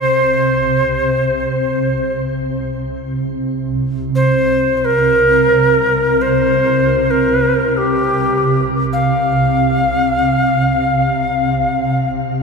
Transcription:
Already playing: C2 C3 C5 A#6
4.15 C5
4.77 C5
4.85 A#4
6.21 C5
7.11 A#4
7.77 G4
8.93 F5

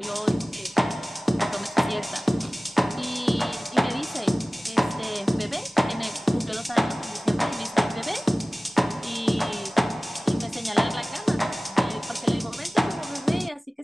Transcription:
0.03 open hi-hat, shaker
0.16 closed hi-hat, shaker
0.28 kick, shaker
0.40 closed hi-hat, shaker
0.53 open hi-hat, shaker
0.65 closed hi-hat, shaker
0.78 kick, clap, shaker
0.91 closed hi-hat, shaker
1.03 open hi-hat, shaker
1.15 closed hi-hat, shaker
1.28 kick, shaker
1.40 clap, closed hi-hat, shaker
1.53 open hi-hat, shaker
1.66 closed hi-hat, shaker
1.78 kick, clap, shaker
1.90 closed hi-hat, shaker
2.03 open hi-hat, shaker
2.16 closed hi-hat, shaker
2.28 kick, shaker
2.40 closed hi-hat, shaker
2.53 open hi-hat, shaker
2.65 closed hi-hat, shaker
2.78 kick, clap, shaker
2.91 closed hi-hat, shaker
3.03 open hi-hat, shaker
3.16 closed hi-hat, shaker
3.28 kick, shaker
3.40 clap, closed hi-hat, shaker
3.53 open hi-hat, shaker
3.65 closed hi-hat, shaker
3.78 kick, clap, shaker
3.90 closed hi-hat, shaker
4.03 open hi-hat, shaker
4.15 closed hi-hat, shaker
4.28 kick, shaker
4.40 closed hi-hat, shaker
4.53 open hi-hat, shaker
4.65 closed hi-hat, shaker
4.78 kick, clap, shaker
4.91 closed hi-hat, shaker
5.03 open hi-hat, shaker
5.16 closed hi-hat, shaker
5.28 kick, shaker
5.41 closed hi-hat, shaker
5.53 open hi-hat, shaker
5.65 closed hi-hat, shaker
5.78 kick, clap, shaker
5.90 closed hi-hat, shaker
6.03 open hi-hat, shaker
6.16 closed hi-hat, shaker
6.28 kick, shaker
6.40 closed hi-hat, shaker
6.53 open hi-hat, shaker
6.65 closed hi-hat, shaker
6.78 kick, clap, shaker
6.90 closed hi-hat, shaker
7.03 open hi-hat, shaker
7.15 closed hi-hat, shaker
7.28 kick, shaker
7.40 clap, closed hi-hat, shaker
7.52 open hi-hat, shaker
7.65 closed hi-hat, shaker
7.78 kick, clap, shaker
7.90 closed hi-hat, shaker
8.03 open hi-hat, shaker
8.15 closed hi-hat, shaker
8.28 kick, shaker
8.40 closed hi-hat, shaker
8.53 open hi-hat, shaker
8.65 closed hi-hat, shaker
8.78 kick, clap, shaker
8.91 closed hi-hat, shaker
9.03 open hi-hat, shaker
9.15 closed hi-hat, shaker
9.28 kick, shaker
9.40 clap, closed hi-hat, shaker
9.53 open hi-hat, shaker
9.65 closed hi-hat, shaker
9.78 kick, clap, shaker
9.90 closed hi-hat, shaker
10.03 open hi-hat, shaker
10.15 closed hi-hat, shaker
10.28 kick, shaker
10.40 closed hi-hat, shaker
10.53 open hi-hat, shaker
10.65 closed hi-hat, shaker
10.78 kick, clap, shaker
10.90 closed hi-hat, shaker
11.03 open hi-hat, shaker
11.15 closed hi-hat, shaker
11.28 kick, shaker
11.40 clap, closed hi-hat, shaker
11.52 open hi-hat, shaker
11.65 closed hi-hat, shaker
11.78 kick, clap, shaker
11.90 closed hi-hat, shaker
12.03 open hi-hat, shaker
12.15 closed hi-hat, shaker
12.28 kick, shaker
12.40 closed hi-hat, shaker
12.53 open hi-hat, shaker
12.65 closed hi-hat, shaker
12.78 kick, clap, shaker
12.91 closed hi-hat, shaker
13.03 open hi-hat, shaker
13.15 closed hi-hat, shaker
13.28 kick, shaker
13.40 closed hi-hat, shaker

